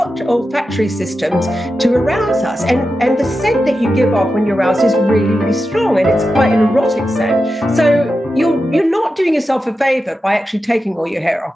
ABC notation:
X:1
M:2/4
L:1/16
Q:1/4=95
K:F
V:1 name="Upright piano"
[ce]4 z4 | [cg] [df]2 [Ac]2 [Bd] [ce]2- | [ce] [Bd]2 [Ac]2 [Bd] [Ac]2 | [GB] [Ac] [Bd]3 [Ac] [ce] [Ac]- |
[Ac]2 [Bd]4 [ce]2 | [cg] [df]2 [Ac]2 [Bd] [ce]2- | [ce] [Bd]2 [Gc]2 [Bd]2 [ce] |]
V:2 name="Upright piano"
[C,E]2 [G,C]2 G,,2 [G,C]2 | [F,,A,]2 [A,C]2 C,,2 [A,C]2 | [F,,A,]2 [A,C]2 C,,2 [A,C]2 | G,,2 [B,CE]2 C,2 [B,CE]2 |
G,,2 [B,CE]2 C,2 [_A,,,_A,,]2 | A,,2 [A,CF]2 A,,2 [A,CF]2 | [B,,D]2 [F,B,F]2 [C,E]2 [E,B,C]2 |]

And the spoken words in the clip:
olfactory systems to arouse us. And, and the scent that you give off when you're aroused is really, really strong, and it's quite an erotic scent. So you're you're not doing yourself a favor by actually taking all your hair off